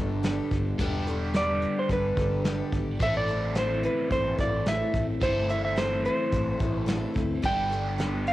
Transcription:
Already playing: G1 G2 D3 G3 B3 D4 G4 A4
0.00 D4
0.23 G3 B3 D4 G4 A4, snare, closed hi-hat
0.51 G1 D4 G4 A4, kick, closed hi-hat
0.78 E1 G2 D3 G3 B3 D4 G4 A4, kick, closed hi-hat
1.07 D4 G4 A4, closed hi-hat
1.34 G3 B3 D4 G4 A4 D5, snare, closed hi-hat
1.62 closed hi-hat
1.79 C5
1.89 G1 B3 D4 G4 A4 B4, kick, closed hi-hat
2.17 G1 D4 G4 A4, kick, closed hi-hat
2.44 G3 B3 D4 G4 A4, snare, closed hi-hat
2.72 G#1 D4 G4 A4, kick, closed hi-hat
3.00 A1 A2 E3 A3 C4 E4 A4 E5, kick, closed hi-hat
3.17 D5
3.28 A3 C4 E4 A4, closed hi-hat
3.55 A2 E3 A3 C4 E4 A4 C5, snare, closed hi-hat
3.83 B4, closed hi-hat
4.11 A1 A3 C4 E4 A4 C5, kick, closed hi-hat
4.39 A1 A3 C4 E4 A4 D5, kick, closed hi-hat
4.66 A2 E3 A3 C4 E4 A4 E5, snare, closed hi-hat
4.94 A1 A3 C4 E4 A4, kick, closed hi-hat
5.21 G1 A2 E3 A3 C4 E4 A4 C5, kick, closed hi-hat
5.49 A3 C4 E4 A4 E5, closed hi-hat
5.65 E5
5.76 A2 E3 A3 C4 E4 A4 C5, snare, closed hi-hat
6.05 C5, closed hi-hat
6.32 A1 A3 C4 E4 A4, kick, closed hi-hat
6.59 A1 A3 C4 E4 A4, kick, closed hi-hat
6.77 B4
6.86 A2 E3 A3 C4 E4 A4, snare, closed hi-hat
7.14 D2 A3 C4 E4 A4, kick, closed hi-hat
7.42 G1 G2 D3 G3 B3 D4 G4 A4 G5, kick, closed hi-hat
7.69 D4 G4 A4, closed hi-hat
7.98 G3 B3 D4 G4 A4, snare, closed hi-hat
8.27 F5, closed hi-hat

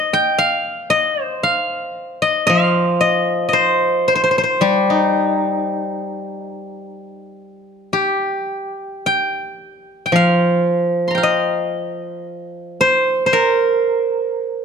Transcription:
Already playing: D#5
0.13 G5
0.38 F5
0.90 D#5
1.24 C5
1.43 F5
2.22 D#5
2.47 F3 F5
3.01 D#5
3.49 D#5
3.53 C5
4.08 C5
4.15 C5
4.24 C5
4.31 C5
4.38 C5
4.43 C5
4.61 G3 G4
4.90 D#4
7.93 G4
9.06 G5
10.06 G5
10.12 F3 F5
11.08 A#5 C6
11.15 F5 G5
11.23 D#5
12.81 C5
13.26 C5
13.33 A#4

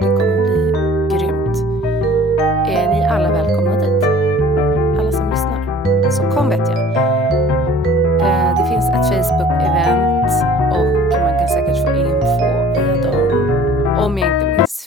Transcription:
0.00 G2 G3 G4 B4
0.19 E4 A4 E5
0.37 B3 B4
0.55 D#2
0.74 D#3 D#4 G4
1.10 G3 G4
1.28 D#3 D#4
1.46 A#1 G3 G4
1.83 A#1 D#4 D#5
2.01 G#1 G3 G4 A#4
2.38 D#3 D#4 D#5 G5
2.68 E5
2.74 G#3 G#4 C5 F5
2.92 D#2
3.10 D#3 D#4 D#5
3.28 G#3 G#4 C5
3.47 G2 C5
3.65 F3 F4 G4
3.84 B4
4.02 D3 D4 A4 D5
4.38 D2 F3 F4 G4
4.57 D3 D4 D5
4.75 D2 F3 F4 G4
4.93 C2
5.13 E3 E4 G4
5.31 C3 C4 C5
5.67 E3 E4 G4
5.85 G2 B4
6.03 C3 C4 C5
6.22 E3 E4 G4
6.39 A2
6.59 E3 E4 G4
6.76 D5
6.95 C3 C4 C5 E5
7.30 D2 F#3 F#4 A4 C5
7.49 C3 C4 C5
7.67 D2 F#3 F#4 A4
7.85 E2 B4
8.04 E3 E4 G#4
8.20 B2 B3 B4 G#5
8.56 E3 E4 G#4 F#5
8.76 B1
8.93 B2 B3 B4 E5
9.12 E3 E4 G#4
9.30 D#2 F#5
9.49 C#3 C#4 D#4
9.65 G#5
9.84 A#2 A#3 A#4 F#5
10.22 G#1 D#3 D#4 F#4
10.40 C3 C4 C5
10.58 C2 D#3 D#4 F#4
10.75 C#2 A4
10.94 F3 F4 G#4
11.11 C#3 C#4 C#5 F5
11.48 F3 F4 G#4 D#5
11.67 C#2
11.86 C#3 C#4 C#5
12.05 F3 F4 G#4
12.21 A#1 F5
12.39 F3 F4 G#4 D#5
12.75 C#3 C#4 C#5
12.95 C5
13.12 G1 D3 D4 F4 A#4
13.30 B2 B3 G#4 B4
13.48 B1 D3 D4 F4
13.67 C2
13.85 E3 E4 G4
14.22 D#4 D#5
14.58 G2 E3 B3 D4 E4 B4 C5 E5

